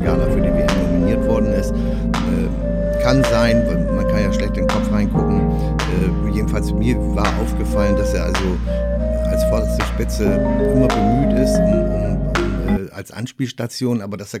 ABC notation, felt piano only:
X:1
M:4/4
L:1/8
Q:"Swing 16ths" 1/4=94
K:Ablyd
V:1 name="Felt piano" clef=bass
[C,A,G]8- | [C,A,G]8 | [E,B,A]8- | [E,B,A]8 |
[C,A,]8 |]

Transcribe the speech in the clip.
Ghana für die WM nominiert worden ist. Äh, kann sein, man kann ja schlecht in den Kopf reingucken. Äh, jedenfalls mir war aufgefallen, dass er also als vorderste Spitze immer bemüht ist, um, um, um äh, als Anspielstation, aber dass er